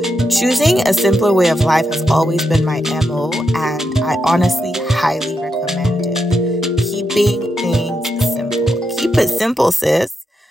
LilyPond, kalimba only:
\new Staff \with { instrumentName = "Kalimba" } { \time 12/8 \key bes \major \tempo 4. = 128 << { r8 d''8 bes'4. r4. g''4. r8 | r8 g'8 ees'4. r4. c''4. r8 | r8 ees''8 c''4. r4. a''4. r8 | r8 a'8 f'4. r4. d''4. r8 |
r8 d''8 bes'4. r4. g''4. r8 | } \\ { a'8 bes4 r8 bes'4 f'4 r8 bes4 d''8~ | d''8 ees4 r8 ees'4 bes4 r8 ees4 g'8~ | g'8 c'4 r8 c''4 g'4 r8 c'4 ees''8~ | ees''8 f4 r8 f'4 c'4 r8 f4 a'8~ |
a'8 bes4 r8 bes'4 f'4 r8 bes4 d''8 | } >> }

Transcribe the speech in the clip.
Choosing a simpler way of life has always been my MO and I honestly highly recommend it. Keeping things simple. Keep it simple, sis.